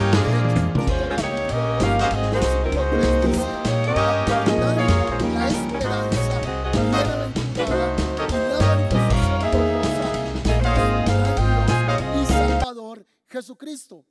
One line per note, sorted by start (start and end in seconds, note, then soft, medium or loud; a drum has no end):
0.00 0.24 G2 loud
0.00 0.14 A#3 medium
0.00 0.14 C#4 medium
0.00 0.14 D#4 medium
0.00 0.14 G4 medium
0.00 0.14 A#4 medium
0.00 0.14 C#5 medium
0.00 0.14 G5 medium
0.12 0.76 F3 medium
0.12 0.21 G#3 loud
0.12 0.76 G#3 medium
0.12 0.76 A#3 medium
0.12 0.21 D4 medium
0.12 0.76 D4 medium
0.12 0.21 F4 medium
0.12 0.76 F4 medium
0.12 0.21 G#4 loud
0.12 0.76 G#4 medium
0.12 0.76 D5 medium
0.12 snare loud
0.12 ride medium
0.25 0.55 A#2 medium
0.44 high tom medium
0.55 0.74 F2 medium
0.55 hi-hat pedal medium
0.55 high tom medium
0.74 0.88 D4 medium
0.74 0.88 F4 medium
0.74 0.88 A#4 medium
0.74 muted upright bass stroke soft
0.74 mid tom medium
0.78 0.88 G#3 medium
0.87 1.17 D#2 medium
0.87 1.07 G#3 medium
0.87 1.07 C#4 medium
0.87 1.07 F4 medium
0.87 1.08 C5 medium
0.87 kick medium
0.87 crash medium
1.10 1.15 G#3 medium
1.10 1.15 C#4 medium
1.10 1.15 F4 medium
1.10 1.15 C5 medium
1.17 1.48 C#2 medium
1.17 snare medium
1.17 hi-hat pedal medium
1.17 ride medium
1.22 1.49 A#3 medium
1.22 1.49 D#4 medium
1.22 1.49 G4 medium
1.22 1.49 C#5 medium
1.37 ride soft
1.49 1.79 A#1 medium
1.49 1.82 C#4 medium
1.49 1.82 G4 medium
1.49 1.82 A#4 medium
1.49 1.82 D#5 loud
1.49 ride medium
1.79 2.10 G1 medium
1.79 1.97 F3 medium
1.79 1.98 A#3 soft
1.79 1.98 D#4 soft
1.79 1.98 G4 medium
1.79 snare medium
1.79 hi-hat pedal medium
1.79 ride medium
1.84 2.00 C#4 medium
1.84 2.00 G4 medium
1.84 2.00 A#4 medium
1.84 2.00 F5 loud
1.99 2.12 C#4 medium
1.99 2.07 F#4 medium
1.99 2.12 G4 medium
1.99 2.08 G#4 medium
1.99 2.12 A#4 medium
1.99 2.07 C5 medium
1.99 2.08 D#5 medium
1.99 2.12 F5 loud
1.99 snare soft
1.99 ride soft
2.11 2.40 G#1 medium
2.11 2.32 C4 medium
2.11 2.32 F#4 medium
2.11 2.32 G#4 medium
2.11 2.32 D#5 loud
2.11 ride medium
2.22 snare soft
2.32 2.61 G#3 medium
2.32 2.61 D#4 medium
2.32 2.61 F#4 medium
2.32 2.61 C5 medium
2.32 snare soft
2.41 2.71 C2 medium
2.41 snare medium
2.41 hi-hat pedal medium
2.41 ride medium
2.64 2.74 F#3 medium
2.64 2.74 C4 medium
2.64 2.74 D#4 medium
2.64 2.74 A#4 medium
2.72 3.02 C#2 medium
2.72 ride medium
2.76 3.25 G#3 medium
2.76 3.25 D#4 medium
2.76 3.25 F#4 medium
2.76 3.25 C5 medium
2.91 3.21 A#3 medium
2.91 3.21 D#4 medium
2.91 3.21 G#4 medium
2.91 3.22 C5 medium
3.03 3.33 C2 medium
3.03 snare medium
3.03 hi-hat pedal soft
3.03 ride medium
3.22 3.34 F3 medium
3.22 3.34 A#3 medium
3.22 3.36 C4 medium
3.22 3.34 D#4 medium
3.22 3.34 G4 medium
3.22 3.36 A#4 medium
3.22 ride soft
3.26 3.36 F#3 medium
3.26 3.36 D#4 medium
3.33 3.52 D#2 medium
3.33 3.67 A#3 medium
3.33 3.67 D#4 medium
3.33 3.67 G4 medium
3.33 3.67 C5 medium
3.33 ride medium
3.53 muted upright bass stroke soft
3.64 3.95 A#2 medium
3.64 3.86 D#4 medium
3.64 3.86 C#5 medium
3.64 snare medium
3.64 hi-hat pedal medium
3.64 ride medium
3.68 3.86 A#3 medium
3.68 3.86 G4 medium
3.84 4.26 C#4 medium
3.84 4.26 G4 medium
3.84 4.26 A#4 medium
3.84 4.26 D#5 loud
3.84 ride soft
3.95 4.26 G2 medium
3.95 4.43 G4 loud
3.95 4.43 A#4 medium
3.95 4.42 C#5 medium
3.95 4.43 D#5 loud
3.95 ride medium
4.26 4.57 G#2 medium
4.26 4.48 C#4 medium
4.26 4.47 G4 medium
4.26 4.48 A#4 medium
4.26 4.48 F5 loud
4.26 snare medium
4.26 hi-hat pedal medium
4.26 ride medium
4.46 4.87 F3 medium
4.46 4.87 A#3 medium
4.46 4.79 C#4 medium
4.46 4.87 D#4 medium
4.46 4.88 G#4 medium
4.46 4.78 G#4 medium
4.46 4.79 A#4 medium
4.46 4.78 D#5 loud
4.46 snare medium
4.46 ride medium
4.58 4.87 A#2 medium
4.77 5.07 A#3 medium
4.77 5.07 F4 medium
4.77 5.18 G#4 medium
4.77 5.07 G#4 medium
4.77 5.17 A#4 medium
4.77 5.17 C#5 medium
4.77 5.07 C#5 medium
4.77 5.17 F5 medium
4.88 5.00 F2 loud
4.88 snare medium
4.88 hi-hat pedal medium
4.88 ride medium
4.98 5.08 C#2 medium
5.07 5.18 A#1 medium
5.07 5.21 G#3 medium
5.07 5.20 F4 medium
5.07 ride soft
5.11 5.21 C#4 medium
5.11 5.21 C5 medium
5.18 5.49 D#2 medium
5.18 5.66 F3 medium
5.18 5.66 A#3 medium
5.18 5.67 D#4 medium
5.18 5.67 G4 medium
5.18 ride medium
5.22 5.50 G3 medium
5.22 5.50 C#4 medium
5.22 5.50 D#4 medium
5.22 5.50 A#4 medium
5.38 5.47 G4 medium
5.38 5.47 A#4 medium
5.38 5.47 C#5 medium
5.38 5.47 F5 medium
5.50 5.80 C#2 medium
5.50 5.70 G3 medium
5.50 5.70 C#4 medium
5.50 5.70 D#4 medium
5.50 snare medium
5.50 hi-hat pedal medium
5.50 ride medium
5.54 5.70 A#4 medium
5.69 5.78 A#4 medium
5.69 ride soft
5.73 5.78 G3 medium
5.73 5.78 C#4 medium
5.73 5.78 D#4 medium
5.81 6.11 G#1 medium
5.81 6.12 G#3 medium
5.81 6.12 D#4 medium
5.81 6.12 F#4 medium
5.81 6.12 C5 medium
5.81 ride medium
6.12 6.41 A#1 medium
6.12 6.45 F#4 medium
6.12 snare medium
6.12 hi-hat pedal medium
6.12 ride medium
6.16 6.45 G#3 medium
6.16 6.45 D#4 medium
6.16 6.45 C#5 medium
6.31 ride medium
6.42 6.73 C2 medium
6.42 ride medium
6.46 6.63 C4 medium
6.46 6.63 F#4 medium
6.46 6.63 G#4 medium
6.46 6.63 D#5 medium
6.64 6.74 C4 medium
6.64 6.74 F#4 medium
6.64 6.75 G#4 medium
6.64 6.75 D#5 medium
6.73 7.03 G#1 medium
6.73 6.92 A#3 medium
6.73 6.92 D#4 medium
6.73 7.06 D#4 medium
6.73 6.92 G#4 medium
6.73 7.06 G#4 medium
6.73 7.06 C5 medium
6.73 6.93 C5 medium
6.73 7.06 F5 medium
6.73 snare medium
6.73 hi-hat pedal medium
6.73 ride medium
6.92 7.01 F#4 medium
6.92 7.01 A4 medium
6.92 7.01 C5 medium
6.92 7.01 D#5 loud
6.92 ride soft
7.04 7.35 A1 medium
7.04 7.25 C4 medium
7.04 7.25 F#4 medium
7.04 7.25 A4 medium
7.04 7.25 D#5 medium
7.04 ride medium
7.35 7.53 B1 medium
7.35 snare medium
7.35 hi-hat pedal medium
7.35 ride medium
7.55 7.63 F4 medium
7.55 7.63 B4 medium
7.55 muted upright bass stroke soft
7.55 snare soft
7.55 ride soft
7.59 7.63 G#3 medium
7.59 7.63 D4 medium
7.67 7.97 C2 medium
7.67 8.15 A3 medium
7.67 8.14 C4 medium
7.67 8.14 D#4 soft
7.67 8.15 D#4 medium
7.67 8.14 F#4 medium
7.67 8.15 F#4 medium
7.67 8.14 C5 medium
7.67 8.15 C5 medium
7.67 ride medium
7.98 8.28 D2 medium
7.98 snare medium
7.98 hi-hat pedal medium
7.98 ride medium
8.17 8.29 F#3 medium
8.17 8.29 C4 medium
8.17 8.29 D#4 medium
8.17 8.25 G4 medium
8.17 8.29 A4 medium
8.17 8.25 A#4 medium
8.17 8.25 C#5 medium
8.17 8.25 D#5 medium
8.17 ride medium
8.28 8.59 D#2 medium
8.28 8.59 A#3 medium
8.28 8.59 G4 medium
8.28 8.59 C5 medium
8.28 ride medium
8.32 8.59 D#4 medium
8.59 8.89 G2 loud
8.59 8.90 A#3 medium
8.59 8.90 D#4 medium
8.59 8.73 G4 medium
8.59 8.90 G4 medium
8.59 8.73 A#4 medium
8.59 8.73 C#5 medium
8.59 8.90 C#5 medium
8.59 8.73 D#5 medium
8.59 snare medium
8.59 hi-hat pedal medium
8.59 ride medium
8.90 9.20 A#2 medium
8.90 9.37 G3 medium
8.90 9.37 C4 medium
8.90 9.38 F4 medium
8.90 9.10 G4 medium
8.90 9.38 A#4 medium
8.90 9.10 A#4 medium
8.90 9.10 D#5 medium
8.90 ride medium
8.95 9.10 C#4 medium
9.10 9.42 D#4 medium
9.10 9.42 A#4 medium
9.10 9.42 C#5 medium
9.10 9.42 F5 medium
9.10 kick medium
9.10 crash medium
9.21 9.51 F2 medium
9.21 hi-hat pedal medium
9.40 10.42 A#3 medium
9.40 10.42 D#4 medium
9.40 10.42 G#4 medium
9.40 10.42 E5 loud
9.40 ride medium
9.52 9.82 E2 medium
9.52 9.99 D#3 medium
9.52 9.99 A#3 medium
9.52 9.99 G#4 medium
9.52 9.99 C5 medium
9.52 ride medium
9.83 10.13 C#2 medium
9.83 snare medium
9.83 hi-hat pedal medium
9.83 ride medium
9.94 snare soft
10.02 snare soft
10.02 ride soft
10.14 10.44 C2 medium
10.14 ride medium
10.24 snare soft
10.35 snare soft
10.44 10.74 A#1 medium
10.44 10.59 A#3 medium
10.44 10.59 E4 medium
10.44 10.60 G#4 medium
10.44 10.59 D#5 medium
10.44 snare medium
10.44 hi-hat pedal soft
10.44 ride medium
10.61 11.04 G#4 medium
10.61 10.65 C5 medium
10.61 11.04 C5 medium
10.61 11.04 D#5 medium
10.61 11.04 F5 loud
10.61 ride soft
10.65 10.76 A#3 medium
10.65 10.76 D#4 medium
10.65 10.76 F#4 medium
10.65 10.76 C#5 medium
10.75 11.05 G#1 medium
10.75 11.22 A#3 medium
10.75 11.07 C4 medium
10.75 11.22 D#4 soft
10.75 11.07 F4 medium
10.75 11.07 G#4 medium
10.75 11.22 G#4 soft
10.75 11.23 C5 medium
10.75 11.07 D#5 loud
10.75 ride medium
11.06 11.36 G1 medium
11.06 11.25 D#4 medium
11.06 11.25 G#4 medium
11.06 11.25 C5 medium
11.06 11.25 F5 medium
11.06 snare medium
11.06 hi-hat pedal medium
11.06 ride medium
11.25 11.37 D#4 medium
11.25 11.37 G#4 medium
11.25 11.37 C5 medium
11.25 11.37 F5 medium
11.25 ride medium
11.37 11.67 G#1 medium
11.37 11.68 F4 medium
11.37 11.68 C5 medium
11.37 11.68 D#5 medium
11.37 11.68 G5 loud
11.37 ride medium
11.68 11.98 A#1 medium
11.68 11.86 F4 medium
11.68 11.86 C5 medium
11.68 11.86 D#5 medium
11.68 11.86 G#5 loud
11.68 snare medium
11.68 hi-hat pedal medium
11.68 ride medium
11.87 11.99 A#3 medium
11.87 11.99 D#4 medium
11.87 11.99 G4 medium
11.87 11.95 G#4 medium
11.87 11.95 C5 medium
11.87 11.99 C#5 medium
11.87 11.95 D#5 medium
11.87 11.95 F5 loud
11.98 12.29 C2 medium
11.98 12.31 C4 medium
11.98 12.30 F4 medium
11.98 12.29 G#4 medium
11.98 12.30 D#5 medium
11.98 ride medium
12.29 12.59 C#2 loud
12.29 12.47 A#3 medium
12.29 12.47 D#4 medium
12.29 12.59 D#4 medium
12.29 12.59 G#4 medium
12.29 12.47 G#4 medium
12.29 12.59 C5 medium
12.29 12.48 C5 medium
12.29 12.59 F5 loud
12.29 snare medium
12.29 hi-hat pedal medium
12.29 ride medium
12.48 snare soft
12.48 ride soft
12.60 12.64 D#2 medium
12.60 ride medium